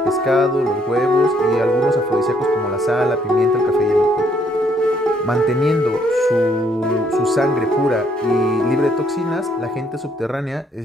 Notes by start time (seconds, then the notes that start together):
Already playing: E4 G#4
0.07 F#4
0.53 F#4
0.66 G#4
0.96 F#4
1.24 G#4
1.39 A4
1.53 B4
1.57 B4
1.82 G#4
2.12 F#4
2.26 G#4
2.41 A4
3.01 G#4 A4
3.06 G#4
3.29 F#4
3.59 G#4
3.67 G#4
3.74 G#4
3.81 G#4
3.89 G#4
3.96 G#4
4.04 G#4
4.18 A4
4.26 A4
4.32 A4
4.41 A4
4.47 A4
4.54 A4
4.62 A4
4.69 A4
4.77 A4
4.84 A4
4.93 A4
5.06 G#4 A4
5.14 G#4
5.35 A4
5.94 B4
6.82 E4
6.91 F#4
6.97 E4
7.13 F#4
7.41 G#4
7.65 F#4
7.71 G#4
8.16 G#4
8.24 F#4
8.30 F#4 G#4
8.60 E4